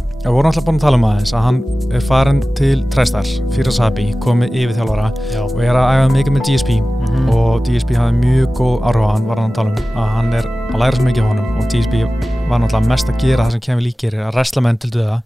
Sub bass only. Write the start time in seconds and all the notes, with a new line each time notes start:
Already playing: D1
0.89 E1
1.67 A1
3.65 E1
4.87 D1
5.79 E1
6.57 A1
8.55 E1
9.77 D1
10.69 E1
11.47 A1
13.45 E1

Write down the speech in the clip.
við vorum náttúrulega búin að tala um aðeins að hann er farin til Træstar fyrir Mhm. Sabi, komið yfir þjálfara já. og er að æfa mikið með DSP Mhm. og DSP hafði mjög góð áhrif á hann var hann að tala um að hann er að læra svo mikið honum og DSP var náttúrulega mest að gera það sem Kevin Lee gerir, að resla menn til döða